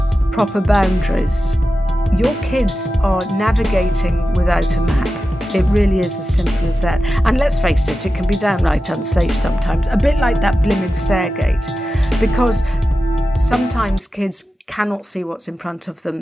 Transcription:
Already playing: E1 E4 E5 G5 D6
0.12 E1, kick, closed hi-hat
0.21 mid tom
0.30 B5
0.39 mid tom, tambourine
0.48 closed hi-hat
0.65 G1, kick, closed hi-hat, mid tom
0.74 tambourine
0.83 E1, snare, closed hi-hat, mid tom
1.00 D1, closed hi-hat, mid tom
1.18 closed hi-hat
1.27 kick, mid tom
1.45 mid tom
1.53 kick, closed hi-hat
1.62 mid tom
1.89 closed hi-hat, mid tom
2.06 G1, kick, closed hi-hat, mid tom
2.24 snare, closed hi-hat, mid tom
2.42 kick, closed hi-hat
2.51 mid tom
2.59 E1, closed hi-hat
2.68 mid tom, tambourine
2.85 mid tom
2.94 E1, kick, closed hi-hat
3.12 D6, mid tom
3.21 tambourine
3.29 closed hi-hat, mid tom
3.47 G1, kick, closed hi-hat, mid tom
3.56 tambourine
3.65 E1, snare, closed hi-hat
3.74 mid tom
3.82 D1, closed hi-hat
3.92 mid tom
4.00 closed hi-hat
4.09 kick, mid tom
4.35 kick, closed hi-hat, mid tom
4.53 closed hi-hat, mid tom
4.62 tambourine
4.71 closed hi-hat, mid tom
4.88 G1, kick, snare, closed hi-hat
4.97 mid tom
5.06 snare, closed hi-hat
5.14 mid tom
5.23 kick, closed hi-hat
5.32 mid tom
5.41 snare, closed hi-hat
5.50 high tom, tambourine
5.58 B1, mid tom
5.67 F#1, mid tom
5.72 A5
5.76 E1, kick, closed hi-hat
5.85 mid tom
6.03 mid tom, tambourine
6.11 closed hi-hat
6.29 G1, kick, closed hi-hat, mid tom
6.38 tambourine
6.47 E1, snare, closed hi-hat, mid tom
6.64 D1, closed hi-hat, mid tom
6.82 closed hi-hat
6.91 kick, mid tom
7.09 mid tom
7.17 kick, closed hi-hat
7.26 mid tom
7.52 closed hi-hat, mid tom
7.70 G1, kick, closed hi-hat, mid tom
7.88 snare, closed hi-hat, mid tom
8.06 kick, closed hi-hat
8.15 mid tom
8.23 E1, closed hi-hat
8.32 mid tom, tambourine
8.50 mid tom
8.59 E1, kick, closed hi-hat
8.76 mid tom
8.85 tambourine
8.94 closed hi-hat, mid tom
9.12 G1, kick, closed hi-hat, mid tom
9.20 tambourine
9.29 E1, snare, closed hi-hat
9.38 mid tom
9.47 D1, closed hi-hat
9.56 mid tom
9.65 closed hi-hat
9.73 kick, mid tom
10.00 kick, closed hi-hat, mid tom
10.17 mid tom
10.35 closed hi-hat, mid tom
10.53 G1, kick, closed hi-hat
10.62 mid tom
10.70 snare, closed hi-hat
10.79 mid tom
10.88 kick, closed hi-hat
10.97 mid tom
11.03 E1, closed hi-hat, mid tom
11.09 mid tom
11.23 closed hi-hat, mid tom
11.41 E1, kick, closed hi-hat
11.50 mid tom
11.68 mid tom, tambourine
11.77 closed hi-hat
11.94 G1, kick, closed hi-hat, mid tom
12.03 tambourine
12.12 E1, snare, closed hi-hat, mid tom
12.29 D1, closed hi-hat, mid tom
12.47 closed hi-hat
12.56 kick, mid tom
12.74 mid tom
12.82 kick, closed hi-hat
12.91 mid tom
13.18 closed hi-hat, mid tom
13.35 G1, kick, closed hi-hat, mid tom
13.53 snare, closed hi-hat, mid tom
13.71 kick, closed hi-hat
13.80 mid tom
13.88 E1, closed hi-hat

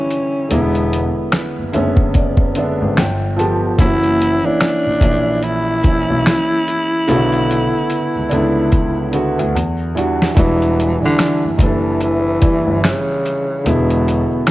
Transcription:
Already playing: D3 E3 G3 C#4 D4 E4 A4
0.11 closed hi-hat
0.49 E1 D3 G#3 B3, closed hi-hat
0.53 B3 E4
0.75 closed hi-hat
0.93 closed hi-hat
1.32 finger snap, snare, closed hi-hat
1.58 F#1
1.72 F#1 D3 G#3 B3 C#4 E5, closed hi-hat
1.97 kick
2.14 D5, kick, closed hi-hat
2.37 kick
2.55 D3 G#3 B3 D4 E5, closed hi-hat
2.81 G#1
2.97 G1 G5, finger snap, snare, closed hi-hat
3.36 F3 A3 B3 G4 A5, closed hi-hat
3.78 F#1 E3 A#3 C#4 E4 F#4, kick, closed hi-hat
4.04 closed hi-hat
4.22 closed hi-hat
4.42 E3 A#3 D4 E4 C#5
4.60 finger snap, snare, closed hi-hat
4.86 A#1
5.00 A#1 E3 A#3 E4 C#5, kick, closed hi-hat
5.43 E4, closed hi-hat
5.83 E3 A#3 C#4, kick, closed hi-hat
5.87 E4
6.10 B1
6.26 finger snap, snare, closed hi-hat
6.68 closed hi-hat
7.08 B1 C#3 A3 B3 F#4, closed hi-hat
7.14 D3
7.33 closed hi-hat
7.51 closed hi-hat
7.90 closed hi-hat
8.15 C#2
8.29 C#2 A3 B3 D4 E4, closed hi-hat
8.72 kick, closed hi-hat
9.11 D3 A3 B3 F#4, closed hi-hat
9.38 D2, closed hi-hat
9.55 E2, closed hi-hat
9.95 E3 G3 D4 F#4, closed hi-hat
10.22 snare
10.35 E1 E3 G3 D4 F#4, kick, closed hi-hat
10.62 closed hi-hat
10.80 closed hi-hat
11.00 E3 G3 D4 E4
11.05 D3
11.19 finger snap, snare, closed hi-hat
11.44 F#1
11.57 F#1 D#3 E3 G3, kick, closed hi-hat
11.62 E3 D4 A4
12.01 E3, closed hi-hat
12.40 E3 G3 E4 D5, kick, closed hi-hat
12.67 G1
12.84 C#3, finger snap, snare, closed hi-hat
13.26 closed hi-hat
13.64 E1 B2 D3 G#3 B3 E4, closed hi-hat
13.90 closed hi-hat
14.08 closed hi-hat
14.47 finger snap, closed hi-hat

